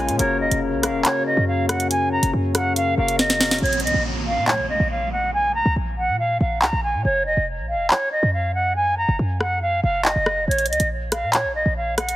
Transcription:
0.00 0.10 A#1 loud
0.00 0.18 C#3 medium
0.00 0.21 G#3 medium
0.00 0.15 A#3 medium
0.00 0.16 F4 medium
0.00 0.21 F4 medium
0.00 0.16 G#4 medium
0.00 0.20 A#4 medium
0.00 0.14 C#5 medium
0.00 3.58 C#5 medium
0.00 0.17 G#5 medium
0.09 0.19 A#2 loud
0.09 closed hi-hat medium
0.18 0.42 F#1 loud
0.18 0.65 C#3 medium
0.18 0.65 A#3 medium
0.18 3.59 A#3 medium
0.18 3.59 C#4 medium
0.18 3.59 F#4 medium
0.18 0.66 F#4 medium
0.18 0.66 A#4 loud
0.18 0.38 C#5 medium
0.18 closed hi-hat medium
0.40 0.51 F1 loud
0.40 0.59 D#5 medium
0.51 0.74 F1 loud
0.51 closed hi-hat medium
0.73 0.90 A#1 loud
0.82 1.45 C#3 medium
0.82 1.45 A#3 medium
0.82 1.45 F#4 medium
0.82 1.46 A#4 medium
0.82 1.02 F5 medium
0.82 cross-stick medium
0.82 closed hi-hat medium
0.89 1.04 F1 loud
1.05 1.24 C#5 loud
1.05 clap loud
1.05 closed hi-hat medium
1.26 1.45 D#5 medium
1.37 2.19 F#2 loud
1.48 1.67 F5 medium
1.69 1.88 F#5 medium
1.69 cross-stick loud
1.69 closed hi-hat medium
1.80 closed hi-hat medium
1.90 2.09 G#5 loud
1.90 closed hi-hat medium
2.12 2.31 A#5 medium
2.23 2.33 F#1 loud
2.23 closed hi-hat medium
2.33 2.95 F#2 loud
2.54 2.86 C#3 medium
2.54 2.86 A#3 medium
2.54 2.86 F#4 medium
2.54 2.86 A#4 medium
2.54 2.74 F#5 medium
2.54 cross-stick medium
2.54 closed hi-hat medium
2.76 2.95 F5 medium
2.76 closed hi-hat medium
2.97 3.59 F#1 loud
2.97 3.28 C#3 medium
2.97 3.29 A#3 medium
2.97 3.29 F#4 medium
2.97 3.29 A#4 medium
2.97 3.17 F5 medium
3.08 closed hi-hat medium
3.19 3.60 D#5 medium
3.19 snare medium
3.30 snare medium
3.30 closed hi-hat medium
3.39 3.56 C#3 medium
3.39 3.56 A#3 medium
3.39 3.56 F#4 medium
3.39 3.56 A#4 medium
3.39 snare loud
3.39 open hi-hat medium
3.51 snare loud
3.51 closed hi-hat soft
3.58 3.85 A#1 loud
3.58 3.81 C#5 medium
3.58 closed hi-hat medium
3.58 downlifter medium
3.66 closed hi-hat medium
3.73 closed hi-hat medium
3.80 3.94 C#2 loud
3.80 4.02 D#5 medium
3.80 closed hi-hat medium
3.87 closed hi-hat medium
3.94 4.39 A#1 loud
4.27 4.45 F5 medium
4.37 4.60 A#2 loud
4.48 4.67 C#5 loud
4.48 clap loud
4.58 4.79 A#1 loud
4.70 4.88 D#5 medium
4.80 5.62 A#1 loud
4.91 5.09 F5 medium
5.12 5.31 F#5 medium
5.34 5.52 G#5 loud
5.55 5.74 A#5 medium
5.66 5.76 C#2 loud
5.76 6.10 A#1 loud
5.98 6.17 F#5 medium
6.09 6.39 A#2 loud
6.19 6.38 F5 medium
6.41 6.64 A#1 loud
6.41 6.59 F5 medium
6.62 6.72 C#2 loud
6.62 6.81 A#5 medium
6.62 clap loud
6.73 6.96 A#1 loud
6.83 7.02 G#5 medium
6.94 7.04 A#2 loud
7.05 7.28 F#1 loud
7.05 7.24 C#5 medium
7.26 7.37 F1 loud
7.26 7.45 D#5 medium
7.37 7.60 F1 loud
7.58 7.76 A#1 loud
7.69 7.88 F5 medium
7.75 7.90 F1 loud
7.90 8.09 C#5 medium
7.90 clap loud
8.12 8.31 D#5 medium
8.23 9.05 F#2 loud
8.33 8.52 F5 medium
8.54 8.73 F#5 medium
8.76 8.95 G#5 loud
8.98 9.17 A#5 medium
9.09 9.19 F#1 loud
9.19 9.81 F#2 loud
9.41 9.59 F#5 medium
9.41 cross-stick medium
9.62 9.81 F5 medium
9.84 10.14 F#1 loud
9.84 10.02 F5 medium
10.05 10.45 D#5 medium
10.05 clap loud
10.16 10.39 F#1 loud
10.26 cross-stick loud
10.37 10.47 F1 loud
10.48 10.71 A#1 loud
10.48 10.67 C#5 medium
10.48 closed hi-hat medium
10.58 closed hi-hat medium
10.66 10.79 C#2 loud
10.66 10.88 D#5 medium
10.66 closed hi-hat medium
10.73 closed hi-hat medium
10.80 11.24 A#1 loud
10.80 closed hi-hat medium
11.12 11.31 F5 medium
11.12 cross-stick medium
11.12 closed hi-hat medium
11.23 11.46 A#2 loud
11.33 11.52 C#5 loud
11.33 clap loud
11.33 closed hi-hat medium
11.44 11.65 A#1 loud
11.55 11.74 D#5 medium
11.66 12.16 A#1 loud
11.77 11.95 F5 medium
11.98 12.16 F#5 medium
11.98 cross-stick loud
11.98 closed hi-hat medium
12.09 closed hi-hat medium

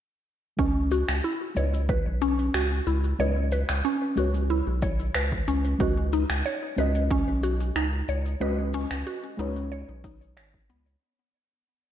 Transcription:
0.57 1.03 C#2 loud
0.57 1.52 G#3 medium
0.57 1.52 C#4 medium
0.57 0.75 C#4 loud
0.57 1.53 F#4 medium
0.57 1.53 B4 medium
0.57 kick loud
0.57 shaker soft
0.61 1.54 D#5 medium
0.91 1.01 F#4 medium
0.91 shaker medium
1.08 1.21 C#2 medium
1.08 finger snap medium
1.08 shaker soft
1.24 1.34 E4 medium
1.24 shaker soft
1.55 2.01 C#2 medium
1.55 3.15 G#3 medium
1.55 3.15 C#4 medium
1.55 3.16 F#4 medium
1.55 3.16 B4 medium
1.55 1.66 C#5 medium
1.55 shaker medium
1.59 3.17 D#5 medium
1.74 shaker soft
1.89 1.99 B4 medium
1.89 kick loud
1.89 shaker soft
2.06 2.50 B1 medium
2.22 2.38 C#4 medium
2.22 shaker medium
2.39 shaker soft
2.54 2.81 C#2 medium
2.54 2.64 F#4 medium
2.54 finger snap medium
2.54 shaker soft
2.87 3.13 C#2 loud
2.87 2.97 E4 medium
2.87 shaker medium
3.04 shaker soft
3.19 3.64 C#2 medium
3.19 3.38 G#3 loud
3.19 3.39 C#4 medium
3.19 3.39 F#4 medium
3.19 3.39 B4 medium
3.19 3.29 C#5 medium
3.19 3.39 D#5 loud
3.19 shaker soft
3.52 3.62 B4 medium
3.52 shaker medium
3.69 3.82 C#2 medium
3.69 finger snap medium
3.69 shaker soft
3.84 4.01 C#4 medium
3.84 shaker soft
4.16 4.62 C#2 medium
4.16 5.76 G#3 medium
4.16 5.76 C#4 medium
4.16 4.27 F#4 medium
4.16 5.77 F#4 medium
4.16 5.77 B4 medium
4.16 5.78 C#5 medium
4.16 shaker medium
4.34 shaker soft
4.50 4.60 E4 medium
4.50 shaker soft
4.67 5.10 B1 medium
4.82 4.92 C#5 medium
4.82 kick loud
4.82 shaker medium
4.99 shaker soft
5.15 5.42 C#2 medium
5.15 5.25 B4 medium
5.15 finger snap medium
5.15 shaker soft
5.32 kick medium
5.47 5.74 C#2 loud
5.47 5.64 C#4 medium
5.47 shaker medium
5.65 shaker soft
5.78 6.25 C#2 medium
5.78 6.74 G#3 medium
5.78 6.74 C#4 medium
5.78 5.90 F#4 medium
5.78 6.75 F#4 medium
5.78 6.75 B4 medium
5.78 kick loud
5.78 shaker soft
5.82 6.76 D#5 medium
6.13 6.23 D#4 medium
6.13 shaker medium
6.30 6.42 C#2 medium
6.30 finger snap medium
6.30 shaker soft
6.45 6.55 C#5 medium
6.45 shaker soft
6.76 7.23 C#2 medium
6.76 8.37 G#3 medium
6.76 8.37 C#4 medium
6.76 8.38 F#4 medium
6.76 6.88 B4 medium
6.76 8.38 B4 medium
6.76 8.39 D#5 medium
6.76 shaker medium
6.95 shaker soft
7.10 7.27 C#4 loud
7.10 kick loud
7.10 shaker soft
7.28 7.71 B1 medium
7.43 7.53 F#4 medium
7.43 shaker medium
7.61 shaker soft
7.76 8.02 C#2 medium
7.76 7.86 D#4 medium
7.76 finger snap medium
7.76 shaker soft
8.08 8.35 C#2 loud
8.08 8.19 C#5 medium
8.08 shaker medium
8.26 shaker soft
8.40 8.86 C#2 loud
8.40 8.60 G#3 loud
8.40 8.60 C#4 medium
8.40 8.61 F#4 medium
8.40 8.51 B4 medium
8.40 8.61 B4 medium
8.40 8.61 D#5 loud
8.40 shaker soft
8.74 8.90 C#4 loud
8.74 shaker medium
8.91 9.03 C#2 loud
8.91 finger snap medium
8.91 shaker soft
9.06 9.16 F#4 medium
9.06 shaker soft
9.37 9.83 C#2 loud
9.37 10.97 G#3 medium
9.37 10.98 C#4 medium
9.37 9.49 D#4 medium
9.37 10.98 F#4 medium
9.37 10.99 B4 medium
9.37 10.99 C#5 medium
9.37 shaker medium
9.56 shaker soft
9.72 9.82 C#5 medium
9.72 shaker soft
9.89 10.38 B1 medium
10.04 10.20 D#4 medium
10.04 kick loud
10.04 shaker medium
10.22 shaker soft
10.37 10.71 G#1 medium
10.37 10.53 C#5 medium
10.37 finger snap medium
10.37 shaker soft
10.54 kick medium
10.69 10.96 C#2 loud
10.69 10.86 B3 medium
10.69 shaker medium
10.87 shaker soft

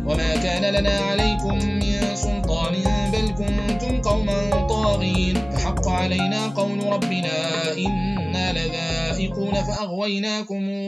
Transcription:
0.00 0.13 A#1 loud
0.00 0.55 C#3 loud
0.00 1.17 C#3 medium
0.00 0.76 A#3 medium
0.00 1.17 A#3 medium
0.00 1.17 F4 medium
0.00 1.17 C5 medium
0.00 0.73 F5 loud
0.00 0.31 G5 medium
0.14 0.54 A#1 loud
0.14 1.19 C4 medium
0.14 kick loud
0.14 closed hi-hat medium
0.25 cross-stick medium
0.35 1.19 C#4 loud
0.35 0.53 F5 medium
0.35 snare loud
0.35 closed hi-hat medium
0.56 1.18 C#3 medium
0.56 0.95 C5 medium
0.56 closed hi-hat medium
0.77 0.97 A#1 loud
0.77 1.19 F3 medium
0.77 kick loud
0.77 closed hi-hat medium
0.87 cross-stick loud
0.98 1.15 A#4 medium
0.98 closed hi-hat medium
1.19 1.41 F1 loud
1.19 2.22 C3 loud
1.19 6.15 F3 medium
1.19 6.15 G#3 medium
1.19 4.49 C4 medium
1.19 4.49 G#4 medium
1.19 1.98 F5 loud
1.19 1.98 G#5 loud
1.19 kick loud
1.19 closed hi-hat medium
1.39 1.49 G#1 loud
1.39 closed hi-hat medium
1.50 1.80 F2 loud
1.50 kick medium
1.60 2.65 G#3 medium
1.60 closed hi-hat medium
1.81 2.01 F1 loud
1.81 2.85 C4 medium
1.81 kick loud
1.81 closed hi-hat medium
2.02 3.06 C5 medium
2.02 2.20 F5 medium
2.02 snare loud
2.02 closed hi-hat medium
2.23 2.43 F1 loud
2.23 2.84 C3 medium
2.23 2.40 F5 medium
2.23 kick loud
2.23 closed hi-hat medium
2.44 2.64 F1 loud
2.44 3.48 F3 medium
2.44 2.61 C#5 medium
2.44 kick loud
2.44 closed hi-hat medium
2.64 2.82 C5 medium
2.64 closed hi-hat medium
2.85 3.08 F1 loud
2.85 3.89 C3 loud
2.85 4.48 C5 loud
2.85 3.65 G#5 loud
2.85 kick loud
2.85 closed hi-hat medium
3.06 3.16 E1 loud
3.06 open hi-hat medium
3.17 3.47 F1 loud
3.17 kick medium
3.27 4.31 G#3 medium
3.27 closed hi-hat medium
3.48 3.81 F1 loud
3.48 4.52 C4 medium
3.48 kick loud
3.48 closed hi-hat medium
3.58 cross-stick medium
3.69 4.52 C5 loud
3.69 3.86 F5 medium
3.69 snare loud
3.69 closed hi-hat medium
3.79 3.89 G#1 loud
3.89 4.09 F1 loud
3.89 4.52 C3 medium
3.89 4.29 C5 medium
3.89 kick loud
3.89 closed hi-hat medium
4.10 4.50 F1 loud
4.10 4.52 F3 medium
4.10 kick loud
4.10 closed hi-hat medium
4.31 4.49 G#4 medium
4.31 closed hi-hat medium
4.52 4.82 C#2 loud
4.52 5.55 C#3 loud
4.52 6.17 C#4 medium
4.52 6.17 G#4 medium
4.52 5.31 C#5 loud
4.52 5.31 G#5 loud
4.52 kick loud
4.52 closed hi-hat medium
4.73 closed hi-hat medium
4.83 5.13 G#2 loud
4.83 kick medium
4.94 5.98 G#3 medium
4.94 closed hi-hat medium
5.14 5.37 C#2 loud
5.14 6.19 C#4 medium
5.14 kick loud
5.14 closed hi-hat medium
5.35 5.55 C2 loud
5.35 6.19 C#5 loud
5.35 5.53 F5 medium
5.35 snare loud
5.35 closed hi-hat medium
5.56 5.76 C#2 loud
5.56 6.17 C#3 medium
5.56 5.74 F5 medium
5.56 kick loud
5.56 closed hi-hat medium
5.77 6.17 F2 loud
5.77 6.18 F3 medium
5.77 5.95 C#5 medium
5.77 kick loud
5.77 closed hi-hat medium
5.98 6.15 C5 medium
5.98 closed hi-hat medium
6.18 7.22 C#3 loud
6.18 7.84 C#3 medium
6.18 7.84 A#3 medium
6.18 7.84 F4 medium
6.18 7.84 C5 medium
6.18 7.40 F5 loud
6.18 6.98 G5 loud
6.18 closed hi-hat medium
6.39 open hi-hat medium
6.60 7.43 A#3 medium
6.60 closed hi-hat medium
6.81 7.86 C4 medium
6.81 closed hi-hat medium
6.92 cross-stick medium
7.02 7.85 C#4 medium
7.02 7.19 F5 medium
7.02 snare loud
7.02 closed hi-hat medium
7.23 7.85 C#3 medium
7.23 7.62 C5 medium
7.23 closed hi-hat medium
7.43 7.85 F3 medium
7.43 closed hi-hat medium
7.54 cross-stick loud
7.64 7.82 A#4 medium
7.64 closed hi-hat medium
7.85 8.08 F1 loud
7.85 8.88 C3 medium
7.85 9.77 F3 medium
7.85 9.77 G#3 medium
7.85 9.77 C4 medium
7.85 9.77 G#4 medium
7.85 8.65 G#5 loud
8.06 8.16 G#1 medium
8.17 8.47 F2 loud
8.27 9.31 G#3 medium
8.48 8.68 F1 loud
8.48 9.52 C4 medium
8.69 9.73 C5 medium
8.69 8.86 F5 medium
8.90 9.10 F1 loud
8.90 9.51 C3 medium
8.90 9.07 F5 medium
9.10 9.30 F1 loud
9.10 9.77 F3 medium
9.10 9.28 C#5 medium
9.31 9.49 C5 medium
9.52 9.74 F1 loud
9.52 9.77 C3 loud
9.52 9.77 G#5 medium
9.73 9.77 E1 loud

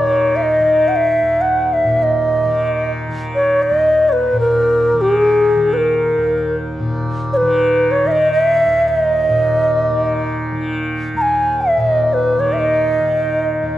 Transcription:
0.00 1.22 D#2 soft
0.00 1.84 A#2 soft
0.00 0.60 D#3 soft
0.00 0.37 C#5 medium
0.36 0.44 E5 soft
0.43 0.90 D#5 medium
0.60 2.45 D#3 soft
0.88 0.97 F#5 soft
0.96 1.43 E5 medium
1.22 3.71 D#2 soft
1.41 1.75 F#5 medium
1.73 2.04 E5 medium
1.84 4.32 A#2 soft
2.03 2.91 D#5 medium
2.45 3.09 D#3 soft
3.09 4.93 D#3 soft
3.35 3.64 C#5 medium
3.63 3.78 D5 medium
3.71 6.17 D#2 soft
3.78 4.10 D#5 medium
4.09 4.37 B4 medium
4.09 4.14 C#5 medium
4.32 6.79 A#2 soft
4.40 5.03 A#4 medium
4.93 5.56 D#3 soft
5.01 5.13 G4 medium
5.13 5.75 G#4 medium
5.56 7.42 D#3 soft
5.73 6.57 A#4 medium
5.73 5.78 B4 medium
6.18 8.66 D#2 soft
6.79 9.28 A#2 medium
7.33 7.93 B4 medium
7.33 7.38 C#5 medium
7.42 8.04 D#3 medium
7.91 8.09 C#5 medium
8.04 9.90 D#3 soft
8.04 8.13 E5 medium
8.12 8.31 D#5 medium
8.32 8.43 D#5 medium
8.43 8.88 E5 medium
8.66 11.13 D#2 medium
8.88 9.00 E5 medium
9.00 10.15 D#5 medium
9.29 11.77 A#2 soft
9.90 10.52 D#3 soft
10.52 12.38 D#3 soft
11.14 13.62 D#2 soft
11.14 11.23 A#5 medium
11.22 11.63 G#5 medium
11.61 11.82 E5 medium
11.77 13.77 A#2 soft
11.77 12.15 D#5 medium
12.13 12.41 B4 medium
12.38 13.00 D#3 medium
12.38 12.54 C#5 medium
12.53 12.61 E5 soft
12.59 13.74 D#5 medium
13.00 13.77 D#3 soft
13.62 13.77 D#2 soft

